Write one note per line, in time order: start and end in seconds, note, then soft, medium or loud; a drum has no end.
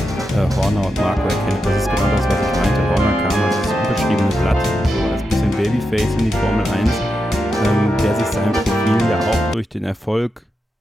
0.00 0.17 F2 medium
0.00 0.13 D#3 loud
0.00 0.18 D#3 medium
0.00 0.13 A3 loud
0.00 0.18 A3 medium
0.00 0.13 D4 loud
0.00 0.18 D4 medium
0.00 0.13 G4 loud
0.07 0.18 F1 medium
0.07 snare soft
0.15 0.28 D#1 medium
0.15 0.25 D#3 loud
0.15 0.24 A3 medium
0.15 0.25 D4 medium
0.15 0.24 G4 loud
0.15 snare soft
0.29 0.62 C2 medium
0.29 0.51 F2 medium
0.29 0.52 D#3 medium
0.29 0.52 A3 medium
0.29 0.52 D4 medium
0.29 kick soft
0.29 ride medium
0.50 snare medium
0.62 0.95 G1 loud
0.62 0.85 F2 medium
0.62 0.85 D#3 medium
0.62 0.85 A3 medium
0.62 0.85 D4 medium
0.62 kick soft
0.62 hi-hat pedal medium
0.62 ride medium
0.83 ride medium
0.95 1.15 A#1 medium
0.95 1.18 A#2 soft
0.95 1.89 D3 loud
0.95 1.88 G#3 loud
0.95 1.19 G#3 medium
0.95 1.89 C4 loud
0.95 1.16 C4 medium
0.95 1.19 D4 medium
0.95 1.16 D#4 medium
0.95 1.16 F4 medium
0.95 1.19 G4 medium
0.95 1.89 G#4 loud
0.95 1.16 G#4 medium
0.95 1.16 D#5 medium
0.95 kick soft
0.95 ride medium
1.17 1.60 F3 medium
1.17 1.60 G#3 medium
1.17 1.61 C4 medium
1.17 1.60 D4 medium
1.17 1.61 F4 medium
1.17 1.61 G#4 medium
1.17 1.60 D5 medium
1.17 muted upright bass stroke soft
1.17 kick medium
1.29 1.62 G#1 loud
1.29 1.52 A#2 medium
1.29 1.52 G#3 medium
1.29 1.53 D4 medium
1.29 1.53 G4 medium
1.29 kick soft
1.29 hi-hat pedal medium
1.29 ride medium
1.50 ride medium
1.63 1.95 G1 loud
1.63 1.86 A#2 soft
1.63 1.83 G#3 medium
1.63 1.86 G#3 medium
1.63 1.83 D4 medium
1.63 1.86 D4 medium
1.63 1.84 F4 medium
1.63 1.84 G4 medium
1.63 1.87 G4 medium
1.63 1.84 C5 medium
1.63 1.84 D5 medium
1.63 1.84 G5 loud
1.63 kick soft
1.63 ride medium
1.85 1.98 D3 medium
1.85 1.98 F3 medium
1.85 1.98 G#3 medium
1.85 1.98 F4 loud
1.85 1.98 C5 medium
1.85 1.98 D5 medium
1.85 1.98 G#5 loud
1.96 2.29 C2 loud
1.96 2.19 A#2 medium
1.96 2.19 F3 medium
1.96 2.19 G#3 medium
1.96 2.18 C4 medium
1.96 2.20 D4 medium
1.96 2.20 G4 medium
1.96 2.19 G#4 medium
1.96 2.18 D5 loud
1.96 2.19 F5 loud
1.96 2.19 C6 loud
1.96 kick soft
1.96 hi-hat pedal medium
1.96 ride medium
2.17 2.65 G#3 loud
2.17 2.64 D4 loud
2.17 2.64 F4 medium
2.17 2.65 G4 medium
2.17 2.64 C5 medium
2.17 2.63 D5 medium
2.17 2.65 G5 loud
2.17 ride medium
2.29 2.41 A#1 medium
2.29 2.52 A#2 medium
2.29 3.22 D3 loud
2.29 3.22 G#3 loud
2.29 2.52 G#3 medium
2.29 3.23 C4 loud
2.29 2.53 D4 medium
2.29 3.23 F4 loud
2.29 2.53 G4 medium
2.29 kick soft
2.29 ride medium
2.41 2.51 G#1 medium
2.41 snare soft
2.52 2.63 F1 medium
2.52 snare medium
2.63 2.96 C2 loud
2.63 2.86 A#2 medium
2.63 2.99 D3 medium
2.63 2.97 F3 medium
2.63 2.86 G#3 medium
2.63 2.97 G#3 medium
2.63 2.86 D4 medium
2.63 2.98 F4 medium
2.63 2.87 G4 medium
2.63 2.98 C5 medium
2.63 2.98 D5 medium
2.63 2.98 G#5 loud
2.63 kick soft
2.63 hi-hat pedal medium
2.63 ride medium
2.96 3.16 D2 medium
2.96 3.19 A#2 medium
2.96 3.29 F3 medium
2.96 3.19 G#3 medium
2.96 3.29 G#3 loud
2.96 3.29 C4 medium
2.96 3.20 D4 soft
2.96 3.20 G4 medium
2.96 3.29 G#4 medium
2.96 3.29 D5 loud
2.96 3.29 F5 medium
2.96 3.29 C6 loud
2.96 kick soft
2.96 ride medium
3.30 3.63 G2 loud
3.30 3.52 A#2 medium
3.30 3.63 D3 medium
3.30 3.63 F3 medium
3.30 3.52 G#3 medium
3.30 3.52 D4 medium
3.30 3.52 G4 medium
3.30 3.62 G#4 medium
3.30 3.63 C5 medium
3.30 3.63 G#5 loud
3.30 kick soft
3.30 hi-hat pedal medium
3.30 ride medium
3.34 3.63 F4 medium
3.34 3.64 D5 medium
3.51 snare medium
3.63 3.86 F2 medium
3.63 3.96 F2 medium
3.63 3.96 C3 medium
3.63 3.86 D#3 medium
3.63 3.95 D#3 medium
3.63 3.86 A3 medium
3.63 3.96 A3 medium
3.63 3.86 D4 medium
3.63 kick soft
3.63 ride medium
3.67 3.97 G4 medium
3.67 3.97 C5 medium
3.67 3.97 D#5 medium
3.67 3.97 A5 loud
3.84 ride soft
3.96 4.29 D2 loud
3.96 4.19 F2 medium
3.96 4.20 D#3 medium
3.96 4.20 A3 medium
3.96 4.29 C4 medium
3.96 4.20 D4 medium
3.96 4.29 D#4 medium
3.96 4.30 D#4 medium
3.96 4.29 G4 medium
3.96 4.30 A4 medium
3.96 4.30 C5 medium
3.96 4.30 G5 medium
3.96 kick soft
3.96 hi-hat pedal medium
3.96 ride medium
4.18 4.27 D#3 medium
4.18 4.27 A3 medium
4.18 4.27 D4 medium
4.18 4.27 G4 loud
4.18 ride medium
4.30 4.63 C2 medium
4.30 4.53 F2 soft
4.30 4.53 D#3 medium
4.30 4.53 A3 medium
4.30 4.51 A3 medium
4.30 4.52 C4 medium
4.30 4.54 D4 medium
4.30 4.52 F4 medium
4.30 kick soft
4.30 snare soft
4.30 ride medium
4.34 4.52 D#4 medium
4.34 4.52 A4 medium
4.34 4.52 C5 medium
4.34 4.52 F5 medium
4.51 4.83 A3 medium
4.51 4.84 C4 medium
4.51 4.84 D#4 medium
4.51 4.84 F4 medium
4.51 4.84 A4 loud
4.51 4.84 C5 medium
4.51 4.84 F5 loud
4.51 kick medium
4.64 4.97 A#1 loud
4.64 4.86 F2 medium
4.64 4.87 D#3 medium
4.64 4.87 A3 medium
4.64 4.87 D4 medium
4.64 kick soft
4.64 hi-hat pedal medium
4.64 ride medium
4.85 5.19 G3 medium
4.85 5.19 C4 medium
4.85 5.19 E4 medium
4.85 5.19 G4 medium
4.85 5.19 A4 medium
4.85 5.20 E5 medium
4.85 kick loud
4.85 crash medium
4.97 5.30 A1 medium
4.97 5.20 A2 medium
4.97 5.20 G3 medium
4.97 5.21 C4 medium
4.97 5.21 E4 medium
5.31 5.50 C2 medium
5.31 5.53 A2 medium
5.31 5.54 G3 medium
5.31 5.54 C4 medium
5.31 5.54 E4 medium
5.31 kick soft
5.31 hi-hat pedal medium
5.31 ride medium
5.51 5.61 D#3 medium
5.51 5.61 C4 medium
5.51 5.60 D4 medium
5.51 5.60 F#4 medium
5.51 muted upright bass stroke soft
5.51 ride medium
5.64 5.97 D2 medium
5.64 5.87 D3 medium
5.64 5.88 F#3 medium
5.64 5.88 C4 medium
5.64 5.88 D#4 medium
5.64 kick soft
5.64 ride medium
5.98 6.31 F#1 medium
5.98 6.21 D3 medium
5.98 6.21 F#3 medium
5.98 6.21 C4 medium
5.98 6.21 D#4 medium
5.98 kick soft
5.98 hi-hat pedal medium
5.98 ride medium
6.19 ride medium
6.31 6.64 G1 medium
6.31 6.54 G2 medium
6.31 6.55 F3 medium
6.31 6.63 A#3 medium
6.31 6.55 A#3 medium
6.31 6.64 D4 medium
6.31 6.55 D4 medium
6.31 6.64 F4 medium
6.31 6.64 G4 medium
6.31 6.64 A#4 medium
6.31 6.64 F5 medium
6.31 kick soft
6.31 ride medium
6.65 6.98 A1 loud
6.65 6.87 G2 medium
6.65 6.87 F3 medium
6.65 6.88 A#3 medium
6.65 6.85 C4 medium
6.65 6.88 D4 medium
6.65 6.85 D#4 medium
6.65 6.85 F4 medium
6.65 6.85 A4 medium
6.65 6.86 D#5 medium
6.65 kick soft
6.65 hi-hat pedal medium
6.65 ride medium
6.84 7.32 F3 medium
6.84 6.94 F3 loud
6.84 7.31 A#3 medium
6.84 6.95 A#3 medium
6.84 7.33 A#3 medium
6.84 7.30 D4 medium
6.84 6.95 D4 medium
6.84 7.33 F4 medium
6.84 6.95 G4 loud
6.84 7.32 G4 medium
6.84 7.33 D5 medium
6.84 kick loud
6.84 crash medium
6.98 7.31 A#1 medium
6.98 7.21 G2 soft
6.98 7.21 F3 soft
6.98 7.21 A#3 medium
6.98 7.22 D4 medium
7.31 7.64 D2 medium
7.31 7.54 G2 medium
7.31 7.55 F3 medium
7.31 7.51 A#3 medium
7.31 7.55 A#3 medium
7.31 7.52 D4 medium
7.31 7.53 D4 medium
7.31 7.55 D4 medium
7.31 7.53 F4 medium
7.31 7.54 G4 medium
7.31 7.51 A#4 medium
7.31 7.53 F5 medium
7.31 kick soft
7.31 hi-hat pedal medium
7.31 ride medium
7.52 7.83 A#3 medium
7.52 7.84 E4 medium
7.52 7.86 E4 medium
7.52 7.86 G4 medium
7.52 7.86 A#4 medium
7.52 7.86 D5 medium
7.52 7.86 G5 medium
7.52 snare soft
7.52 ride medium
7.64 7.98 C2 medium
7.64 7.87 C3 soft
7.64 7.87 A#3 medium
7.64 7.88 E4 medium
7.64 7.88 A4 medium
7.64 kick soft
7.64 ride medium
7.85 8.32 G3 medium
7.85 8.31 A#3 medium
7.85 8.33 D4 medium
7.85 8.32 E4 medium
7.85 8.33 G4 medium
7.85 8.33 A#4 medium
7.85 8.34 E5 loud
7.98 8.31 E2 loud
7.98 8.21 C3 medium
7.98 8.21 A#3 medium
7.98 8.21 E4 medium
7.98 8.21 A4 medium
7.98 kick soft
7.98 hi-hat pedal medium
7.98 ride medium
8.19 8.28 E3 loud
8.19 8.29 A#3 medium
8.19 8.28 D4 medium
8.19 8.28 A4 loud
8.19 ride medium
8.32 8.65 A2 medium
8.32 8.54 C3 medium
8.32 8.52 G3 medium
8.32 8.52 A#3 medium
8.32 8.55 A#3 medium
8.32 8.53 A#3 medium
8.32 8.52 D4 medium
8.32 8.55 E4 medium
8.32 8.52 E4 medium
8.32 8.53 G4 medium
8.32 8.55 A4 medium
8.32 8.52 D5 medium
8.32 kick soft
8.32 ride medium
8.53 8.59 A#3 medium
8.53 8.59 E4 medium
8.53 8.60 E4 medium
8.53 8.59 G4 medium
8.53 8.60 A#4 medium
8.53 8.60 D5 medium
8.53 8.60 G5 loud
8.53 snare medium
8.65 8.98 G2 loud
8.65 8.88 C3 medium
8.65 8.88 A#3 medium
8.65 8.97 A#3 medium
8.65 8.97 E4 medium
8.65 8.88 E4 medium
8.65 8.99 E4 medium
8.65 8.97 G4 medium
8.65 8.88 A4 medium
8.65 8.98 A#4 medium
8.65 8.99 D5 medium
8.65 8.98 G5 loud
8.65 kick soft
8.65 hi-hat pedal medium
8.65 ride medium
8.86 ride medium
8.98 9.21 F2 soft
8.98 9.32 F2 medium
8.98 9.21 D#3 medium
8.98 9.22 A3 medium
8.98 9.54 A3 medium
8.98 9.54 C4 medium
8.98 9.22 D4 medium
8.98 9.54 D#4 medium
8.98 9.54 F4 medium
8.98 9.54 A4 loud
8.98 9.54 C5 loud
8.98 9.54 F5 loud
8.98 kick soft
8.98 ride medium
9.20 snare soft
9.32 9.54 D#2 loud
9.32 9.54 F2 medium
9.32 9.54 D#3 medium
9.32 9.54 A3 medium
9.32 9.54 D4 medium
9.32 kick soft
9.32 hi-hat pedal medium
9.32 ride medium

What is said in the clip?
äh, Horner und Marco erkenne. Das ist genau das, was ich meinte. Horner kam als dieses unbeschriebene Blatt, so als bisschen Babyface in die Formel 1, ähm, der sich sein Profil ja auch durch den Erfolg